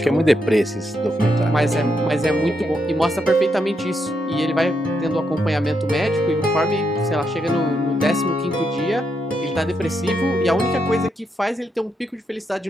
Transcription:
0.00 0.13 G#2 medium
0.00 1.16 G#3 soft
0.00 0.93 C4 soft
0.00 0.40 D#4 soft
0.00 1.18 F4 medium
0.15 1.16 G#2 soft
0.42 1.16 D#4 soft
0.94 1.16 C4 soft
1.20 2.23 A#2 medium
1.20 1.69 F3 soft
1.20 1.96 C4 soft
1.20 2.74 D4 soft
1.20 1.72 F4 soft
1.70 3.23 F3 medium
1.70 2.23 G#4 medium
1.97 3.24 C4 soft
2.23 3.27 F2 medium
2.23 3.00 A#4 medium
2.75 3.24 D4 soft
3.02 3.26 A#4 medium
3.26 4.84 F#3 medium
3.26 3.77 C#4 soft
3.26 4.06 D#4 soft
3.26 5.37 C5 medium
3.78 5.34 C#4 medium
4.06 4.57 D#4 soft
4.32 5.34 C#3 soft
4.59 5.34 D#4 soft
4.85 5.10 F3 medium
5.11 5.37 F#3 soft
5.37 7.45 G#2 medium
5.64 6.16 C4 soft
5.89 6.41 D#3 medium
5.89 6.43 A#4 medium
6.17 7.45 C4 soft
6.42 6.95 D#3 medium
6.42 7.21 G#4 medium
6.70 7.45 D#4 soft
6.95 7.21 A#2 medium
7.21 7.48 C3 soft
7.21 7.48 G#4 medium
7.47 8.50 C#3 medium
7.47 7.99 G#3 soft
7.47 8.27 C#4 soft
7.47 8.77 F4 soft
7.47 8.01 B4 soft
8.00 9.53 G#3 medium
8.00 8.53 C#5 medium
8.27 9.53 C#4 soft
8.51 9.52 C#3 medium
8.51 9.29 B4 medium
8.78 9.53 F4 soft
9.31 9.56 B4 medium
9.55 11.09 F#2 medium
9.82 11.09 A#3 soft
10.07 11.09 F#3 medium
10.07 10.59 A#4 medium
10.58 11.09 C#3 medium
10.58 11.09 F#4 medium
10.86 11.09 C#4 soft

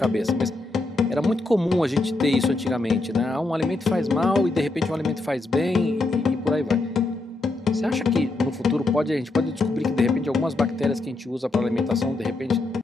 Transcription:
0.04 0.22 A3 medium
0.28 0.38 C4 medium
0.40 0.49 A#3 medium
0.75 0.94 C4 medium
0.98 1.18 A#3 loud
1.24 1.42 A#3 medium
1.71 muted nylon-string guitar stroke medium
1.96 2.15 A3 medium
2.20 2.30 C4 medium
2.33 2.41 A#3 medium
2.44 2.62 C4 medium
2.66 2.85 C4 medium
2.90 3.09 A#3 medium
3.15 3.34 A#3 medium
3.62 3.81 C4 medium
3.86 4.05 A3 loud
4.11 4.21 C4 medium
4.23 4.32 A#3 medium
4.36 4.54 C4 medium
4.56 4.76 C4 medium
4.82 muted nylon-string guitar stroke medium
5.05 5.24 A#3 medium
5.53 5.72 C4 medium
5.75 5.95 A3 medium
6.01 6.11 C4 medium
6.13 6.22 A#3 medium
6.25 6.44 C4 medium
6.47 6.67 C4 medium
6.70 6.91 A#3 medium
6.96 7.15 A#3 medium
7.43 7.63 C4 medium
7.67 7.87 A3 medium
7.92 8.03 C4 medium
8.06 8.15 A#3 medium
8.16 8.35 C4 medium
8.40 8.60 C4 medium
8.65 8.84 A#3 loud
8.87 9.07 A#3 medium
9.35 9.55 C4 medium
9.61 9.80 A3 loud
9.85 9.95 C4 medium
9.98 10.07 A#3 medium
10.09 10.28 C4 medium
10.35 10.53 C4 medium
10.59 10.77 A#3 medium
10.83 11.02 A#3 medium
11.54 11.73 A3 medium
11.78 11.88 C4 medium
11.91 11.99 A#3 medium
12.02 12.21 C4 medium
12.25 12.44 C4 medium
12.50 12.69 A#3 medium
12.74 12.81 A#3 medium

